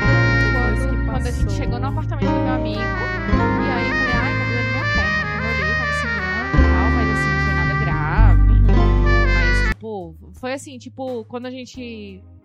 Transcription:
0.00 1.66 G#3 soft
0.00 0.88 A#4 medium
0.04 1.09 A#1 medium
0.04 1.69 C#4 medium
0.13 1.71 F4 medium
1.13 1.38 C#2 medium
1.40 1.65 G#1 medium
1.67 3.27 A1 medium
2.22 3.28 G3 soft
2.22 3.32 C#4 soft
2.27 3.33 D#4 medium
2.77 2.96 G4 medium
2.95 3.19 F#4 medium
3.18 3.40 E4 medium
3.28 4.10 G#1 medium
3.28 6.55 G#3 soft
3.33 6.56 C4 soft
3.33 6.59 F4 soft
3.39 3.60 F4 medium
3.39 6.60 A#4 soft
3.58 3.77 G#4 medium
3.76 3.93 C5 medium
3.91 4.08 D#5 medium
4.06 4.21 D5 medium
4.13 4.91 A1 medium
4.20 4.83 C5 medium
4.82 5.04 D5 medium
4.95 6.52 D#2 medium
5.03 5.24 D#5 medium
5.23 5.40 G#4 medium
5.39 5.63 C5 medium
5.62 5.85 D#5 medium
5.83 6.06 D5 medium
6.05 6.21 A#4 medium
6.19 6.44 F#4 medium
6.42 8.44 G4 medium
6.53 7.60 D2 medium
6.53 8.15 D3 medium
6.57 8.18 C4 medium
6.57 8.19 F4 medium
6.64 8.21 A4 medium
7.64 7.89 C2 medium
7.91 8.16 G#1 medium
8.18 9.72 G1 medium
8.69 9.72 G3 soft
8.73 9.72 B3 soft
8.73 9.72 F4 medium
8.80 9.72 A4 soft
9.04 9.27 D5 medium
9.25 9.43 C5 medium
9.42 9.67 B4 medium
9.66 9.72 A4 medium

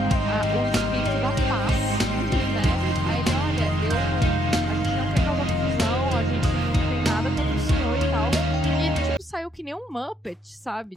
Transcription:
0.00 0.42 G3 medium
0.00 0.11 C4 medium
0.00 1.38 C4 medium
0.00 0.12 D#4 medium
0.00 1.69 D#4 medium
0.00 9.17 D#4 medium
0.00 0.12 G4 medium
0.00 0.15 F5 loud
0.00 0.37 A#5 medium
0.00 7.65 C6 medium
0.00 0.55 D#6 medium
0.10 0.39 G#1 loud
0.10 0.72 G#3 medium
0.10 1.37 C4 medium
0.10 0.76 D#4 medium
0.10 0.76 G4 medium
0.10 1.08 D#5 loud
0.10 2.62 G5 medium
0.10 2.26 C6 medium
0.10 kick loud
0.10 ride medium
0.43 0.71 G#1 loud
0.43 1.05 G3 medium
0.43 ride soft
0.73 1.02 G#1 loud
0.73 1.35 G#3 medium
0.73 1.38 D#4 medium
0.73 2.90 F6 medium
0.73 snare loud
0.73 ride soft
0.73 tambourine medium
0.78 1.38 G4 medium
1.06 1.34 G#1 medium
1.06 2.00 G3 medium
1.06 1.40 C#5 loud
1.06 ride soft
1.36 1.65 G#1 loud
1.36 2.34 G#3 medium
1.36 2.35 C4 medium
1.36 2.32 C4 medium
1.36 2.33 D#4 medium
1.36 2.30 G4 medium
1.36 2.33 C5 medium
1.36 kick medium
1.36 ride medium
1.69 1.97 G#1 loud
1.69 4.22 D#4 medium
1.69 kick medium
1.69 ride soft
2.00 2.29 G#1 loud
2.00 2.71 G3 medium
2.00 snare loud
2.00 ride medium
2.00 tambourine medium
2.31 2.60 G1 medium
2.31 3.27 C4 medium
2.31 2.65 D#4 medium
2.31 2.63 G4 medium
2.31 kick medium
2.31 ride soft
2.36 2.65 C4 soft
2.63 2.92 F1 loud
2.63 3.27 F2 medium
2.63 5.15 F2 medium
2.63 3.27 C3 medium
2.63 3.26 D#3 medium
2.63 3.27 G#3 medium
2.63 3.28 C4 loud
2.63 3.29 F4 loud
2.63 9.17 F5 medium
2.63 kick loud
2.63 ride medium
2.95 3.23 F1 loud
2.95 3.59 D#3 medium
2.95 ride soft
3.26 3.55 F1 loud
3.26 3.91 D#3 medium
3.26 3.89 G#3 medium
3.26 3.91 G#3 medium
3.26 3.92 C4 medium
3.26 snare loud
3.26 ride soft
3.26 tambourine medium
3.31 3.95 F4 medium
3.58 3.87 F1 loud
3.58 4.53 D#3 medium
3.58 3.93 D#5 loud
3.58 ride soft
3.88 4.19 F1 loud
3.88 5.15 F2 medium
3.88 5.16 C3 medium
3.88 5.17 D#3 medium
3.88 4.84 G#3 medium
3.88 4.53 F5 loud
3.88 6.05 G6 medium
3.88 ride medium
3.93 5.17 G#3 medium
3.93 5.18 C4 medium
3.93 5.19 F4 medium
4.22 4.50 F1 loud
4.22 6.74 D#4 medium
4.22 kick loud
4.22 ride soft
4.53 4.82 F1 loud
4.53 5.48 D#3 medium
4.53 5.19 F5 loud
4.53 snare loud
4.53 ride medium
4.53 tambourine medium
4.85 5.13 G1 medium
4.85 5.79 G#3 medium
4.85 ride soft
5.16 5.45 F1 loud
5.16 5.80 F2 medium
5.16 7.69 F2 medium
5.16 5.80 C3 medium
5.16 5.78 D#3 medium
5.16 5.79 G#3 medium
5.16 5.81 C4 medium
5.16 5.82 F4 medium
5.16 5.83 D#5 loud
5.16 kick loud
5.16 ride medium
5.48 5.76 F1 medium
5.48 6.11 D#3 medium
5.48 ride medium
5.79 6.08 F1 loud
5.79 6.44 D#3 medium
5.79 6.41 G#3 medium
5.79 6.43 G#3 medium
5.79 6.44 C4 medium
5.79 6.44 C5 medium
5.79 snare loud
5.79 ride medium
5.79 tambourine medium
5.84 6.48 F4 medium
6.11 6.39 F1 medium
6.11 7.06 D#3 medium
6.11 ride soft
6.41 6.71 F1 loud
6.41 7.68 F2 medium
6.41 7.68 C3 medium
6.41 7.69 D#3 medium
6.41 7.37 G#3 medium
6.41 7.98 D#6 medium
6.41 kick medium
6.41 ride medium
6.46 7.70 G#3 medium
6.46 7.71 C4 medium
6.46 7.72 F4 medium
6.74 7.02 F1 loud
6.74 8.04 D#4 medium
6.74 kick medium
6.74 ride soft
7.06 7.34 F1 loud
7.06 7.69 D#3 medium
7.06 7.97 A#5 medium
7.06 snare loud
7.06 ride medium
7.06 tambourine medium
7.37 7.65 C#2 medium
7.37 7.76 G#3 medium
7.37 ride soft
7.69 7.97 D#2 loud
7.69 8.37 D#3 medium
7.69 9.17 D#3 medium
7.69 8.31 G3 medium
7.69 8.32 C#4 medium
7.69 8.35 D#4 medium
7.69 8.34 F4 medium
7.69 9.17 G4 medium
7.69 8.37 C#5 loud
7.69 9.17 C#6 medium
7.69 kick loud
7.69 ride medium
8.01 8.29 D#2 loud
8.01 8.63 C#4 medium
8.01 ride soft
8.32 8.60 D#2 loud
8.32 8.95 G3 medium
8.32 8.96 C#4 medium
8.32 8.95 D#4 medium
8.32 8.99 D#4 medium
8.32 9.17 D#5 medium
8.32 8.67 F5 loud
8.32 snare loud
8.32 ride medium
8.32 tambourine medium
8.37 8.98 F4 medium
8.54 9.17 G5 medium
8.64 8.92 D#2 medium
8.64 9.17 C#4 medium
8.64 9.00 D#5 loud
8.64 ride soft
8.75 9.17 A#5 medium
8.93 9.17 D#2 loud
8.93 9.17 D#3 medium
8.93 9.17 G3 medium
8.93 9.17 D#4 medium
8.93 ride medium
8.98 9.17 C#4 medium
8.98 9.17 D#4 medium
8.98 9.17 F4 medium
8.98 9.17 C#5 loud

